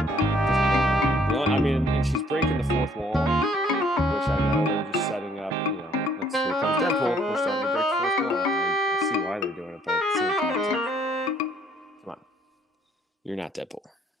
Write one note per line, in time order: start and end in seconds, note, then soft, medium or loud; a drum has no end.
0.07 1.83 G2 medium
0.07 0.20 A#3 soft
0.07 0.20 C#4 soft
0.07 1.82 D#4 medium
0.07 1.83 G4 loud
0.07 0.19 G#4 medium
0.07 muted fingered electric bass stroke soft
0.19 0.45 G#1 loud
0.19 0.35 D#3 medium
0.19 0.35 G#3 medium
0.19 0.34 C4 medium
0.19 0.27 D#4 medium
0.19 0.34 G4 medium
0.35 muted clean electric guitar stroke soft
0.48 0.96 C2 medium
0.48 muted clean electric guitar stroke soft
0.63 0.79 D#3 medium
0.63 0.78 G#3 medium
0.63 0.78 C4 medium
0.63 0.78 G4 medium
0.74 0.82 C4 medium
0.91 muted clean electric guitar stroke medium
1.02 1.17 C2 medium
1.02 1.18 D#3 medium
1.02 1.17 G#3 medium
1.02 1.17 C4 medium
1.02 1.10 C#4 medium
1.02 1.16 G4 medium
1.18 1.30 G1 medium
1.18 muted clean electric guitar stroke soft
1.30 1.38 D#4 medium
1.30 muted clean electric guitar stroke soft
1.46 1.57 G#2 medium
1.46 1.57 D#3 medium
1.46 1.57 G#3 medium
1.46 1.57 C4 medium
1.46 1.54 D#4 medium
1.46 1.58 G4 medium
1.58 1.83 D#2 loud
1.58 1.66 F4 medium
1.58 muted clean electric guitar stroke soft
1.86 2.11 C#2 medium
1.86 2.02 D#3 medium
1.86 2.02 G#3 medium
1.86 2.01 C4 medium
1.86 2.01 G4 medium
2.02 muted clean electric guitar stroke soft
2.15 2.23 D#4 medium
2.15 muted clean electric guitar stroke soft
2.30 2.42 G#3 medium
2.30 2.42 C4 medium
2.30 2.42 G4 medium
2.42 2.56 D#2 loud
2.42 2.58 F3 medium
2.42 2.57 A#3 medium
2.42 2.57 C#4 medium
2.42 2.50 D#4 medium
2.42 2.56 G#4 medium
2.57 2.83 C#2 medium
2.57 muted clean electric guitar stroke soft
2.69 2.85 F3 medium
2.69 2.84 A#3 medium
2.69 2.84 C#4 medium
2.69 2.78 F4 medium
2.69 2.84 G#4 medium
2.85 muted clean electric guitar stroke soft
2.99 muted fingered electric bass stroke soft
3.13 3.38 D#2 loud
3.13 3.28 C#4 medium
3.13 muted clean electric guitar stroke soft
3.26 3.44 A#3 medium
3.26 3.44 C#4 medium
3.26 3.45 F4 loud
3.26 3.44 G#4 medium
3.42 3.50 D#4 medium
3.42 3.56 G#4 medium
3.54 3.67 G4 medium
3.54 muted clean electric guitar stroke soft
3.65 3.76 G#4 medium
3.69 3.81 F3 medium
3.69 3.81 A#3 medium
3.69 3.81 C#4 medium
3.69 3.78 C#4 medium
3.69 3.81 G#4 medium
3.74 3.83 G4 medium
3.81 3.99 F4 medium
3.81 3.90 F4 medium
3.81 muted clean electric guitar stroke soft
3.97 4.09 D#2 medium
3.97 4.05 C#4 medium
3.97 4.66 C#4 medium
3.97 muted clean electric guitar stroke soft
4.10 muted clean electric guitar stroke soft
4.25 4.37 C#2 medium
4.25 muted clean electric guitar stroke soft
4.37 4.52 C#2 medium
4.37 4.53 F3 medium
4.37 4.53 A#3 medium
4.37 4.53 C#4 medium
4.37 4.52 G#4 medium
4.53 4.65 D#3 medium
4.53 4.66 A#3 soft
4.53 4.66 C#4 medium
4.53 4.61 D#4 medium
4.53 4.66 G#4 medium
4.66 4.81 D#3 medium
4.66 4.81 G#3 medium
4.66 4.81 C4 medium
4.66 4.74 D#4 medium
4.66 4.81 G4 medium
4.82 muted clean electric guitar stroke medium
4.94 5.10 D#3 medium
4.94 5.10 G#3 medium
4.94 5.09 C4 medium
4.94 5.02 F4 medium
4.94 5.09 G4 medium
5.10 muted clean electric guitar stroke soft
5.38 muted clean electric guitar stroke soft
5.50 5.68 D#3 medium
5.50 5.69 G#3 medium
5.50 5.69 C4 medium
5.50 5.69 G4 medium
5.66 5.74 D#4 medium
5.79 muted clean electric guitar stroke soft
5.94 6.05 D#3 medium
5.94 6.05 G#3 medium
5.94 6.02 C4 medium
5.94 6.05 C4 medium
5.94 6.06 G4 medium
6.06 6.14 D#4 medium
6.06 muted clean electric guitar stroke soft
6.22 6.30 C4 medium
6.22 muted clean electric guitar stroke soft
6.34 6.52 C4 medium
6.34 muted clean electric guitar stroke soft
6.50 6.65 C#4 medium
6.50 muted clean electric guitar stroke soft
6.62 6.78 D#3 medium
6.62 6.77 G#3 medium
6.62 6.77 C4 medium
6.62 6.81 D#4 loud
6.62 6.77 G4 medium
6.77 6.91 C4 soft
6.77 6.92 C4 medium
6.77 6.85 D#4 medium
6.77 6.90 G4 medium
6.77 muted clean electric guitar stroke soft
6.90 7.09 C#4 medium
6.90 6.98 D#4 medium
7.07 7.21 F3 medium
7.17 7.37 G#3 medium
7.17 7.25 F4 medium
7.35 7.49 C#4 loud
7.47 7.64 C4 medium
7.63 7.77 C#4 medium
7.76 7.94 D#4 loud
7.92 8.05 F4 medium
8.04 8.22 G4 loud
8.18 8.31 A#3 medium
8.18 8.26 C#4 medium
8.30 8.47 C#4 medium
8.30 8.38 F4 medium
8.45 8.53 C#4 medium
8.45 9.31 G4 medium
9.02 9.10 D#4 medium
9.14 9.22 D#4 medium
9.42 9.50 F4 medium
9.88 10.03 A#4 medium
10.01 10.18 G#4 loud
10.15 10.23 D#4 medium
10.15 10.31 F#4 medium
10.29 10.40 G4 medium
10.38 10.50 C4 medium
10.38 10.51 D#4 medium
10.50 10.58 C4 medium
10.54 10.75 G#3 medium
10.54 10.62 D#4 medium
10.71 10.88 A#3 medium
10.71 10.79 C4 medium
10.86 11.29 C4 medium
11.27 11.35 D#4 medium
11.40 11.48 D#4 medium